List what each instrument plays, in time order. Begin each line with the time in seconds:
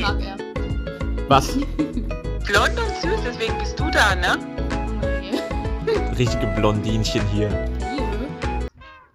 Already playing: analog synth bass A1
0.07 marimba A3 C#4 E4 G#4, clean electric guitar G#4 B4, kick, low conga, shaker
0.38 clean electric guitar F#4 A4, shaker
0.56 analog synth bass G#1, marimba A3 C#4 E4 G#4, clean electric guitar G#4 B4, kick, cross-stick, high conga, shaker
0.70 kick, low conga, shaker
0.87 clean electric guitar A4 C#5, high conga
1.00 analog synth bass A1, marimba A3 C#4 E4 G#4, kick, cross-stick, shaker
1.18 clean electric guitar G#4 B4, shaker
1.31 analog synth bass E1, marimba B3 D#4 E4 G#4, kick, low conga, shaker
1.49 clean electric guitar G#4 B4
1.62 cross-stick, shaker
1.79 marimba B3 D#4 E4 G#4, clean electric guitar A4 C#5, cross-stick, high conga, shaker
1.93 analog synth bass F#1, shaker
2.11 clean electric guitar B4 D#5, high conga
2.24 analog synth bass G#1, clean electric guitar G#4 B4, high conga, low conga, shaker
2.40 shaker
2.55 analog synth bass B1, analog synth pad E3 A3 B3 F#4, marimba B3 E4 F#4 A4, clean electric guitar F#4 B4, flute E5, kick, crash, low conga, shaker
2.85 clean electric guitar F#4 A4, flute F#5, open hi-hat, shaker
3.03 analog synth bass A1, marimba B3 E4 F#4 A4, flute A5, cross-stick, high conga, shaker
3.17 clean electric guitar E4 G#4, shaker
3.34 high conga
3.48 analog synth bass B1, marimba B3 E4 F#4 A4, clean electric guitar F#4 A4, flute G#5, kick, cross-stick, clap, shaker
3.65 clean electric guitar G#4 B4, shaker
3.79 analog synth bass C#2, analog synth pad C#3 B3 E4 G#4, marimba B3 C#4 E4 G#4, flute F#5, kick, low conga, shaker
3.96 clean electric guitar A4 C#5
4.10 kick, cross-stick, shaker
4.27 marimba B3 C#4 E4 G#4, clean electric guitar G#4 B4, high conga, shaker
4.40 shaker
4.57 analog synth bass B1, marimba B3 C#4 E4 G#4, clean electric guitar A4 C#5, high conga
4.71 analog synth bass A1, marimba A3 C#4 E4 G#4, analog synth pad A3, clean electric guitar C#5 E5, flute G#5, cross-stick, clap, high conga, low conga, shaker
4.88 shaker
5.03 marimba A3 C#4 E4 G#4, clean electric guitar A4 C#5, flute C#5, kick, low conga, shaker
5.33 clean electric guitar G#4 B4, flute E5, open hi-hat, shaker
5.50 analog synth bass G#1, marimba A3 C#4 E4 G#4, flute G#5, kick, cross-stick, high conga, shaker
5.65 clean electric guitar E4 A4, kick, shaker
5.82 high conga
5.95 analog synth bass A1, marimba A3 C#4 E4 G#4, clean electric guitar G#4 B4, flute F#5, kick, cross-stick, clap, shaker
6.13 shaker
6.26 analog synth bass E1, analog synth pad E3 B3 E4, marimba B3 E4 G#4, clean electric guitar G#4 C#5, flute E5, kick, low conga, shaker
6.57 cross-stick, shaker
6.74 marimba B3 D#4 E4 G#4, high conga, shaker
6.88 analog synth bass F#1, clean electric guitar G#4 B4, shaker
7.06 flute E5, high conga
7.19 analog synth bass G#1, clean electric guitar B4 D#5, clap, high conga, low conga, shaker
7.35 clean electric guitar G#4 B4, flute D#5, shaker
7.50 analog synth bass B1, analog synth pad E3 A3 F#4, marimba B3 E4 F#4 A4, clean electric guitar F#4 B4, flute E5, kick, low conga, shaker
7.80 clean electric guitar F#4 A4, flute F#5, open hi-hat, shaker
7.98 analog synth bass A1, marimba B3 E4 F#4 A4, flute A5, cross-stick, high conga, shaker
8.12 clean electric guitar E4 G#4, shaker
8.29 high conga
8.42 analog synth bass B1, marimba B3 E4 F#4 A4, clean electric guitar F#4 A4, flute G#5, kick, cross-stick, clap, shaker
8.60 clean electric guitar G#4 B4, shaker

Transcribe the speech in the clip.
mag er. Was? Blond und süß, deswegen bist du da, ne? Oh je. Richtige Blondinchen hier. Hey. äh.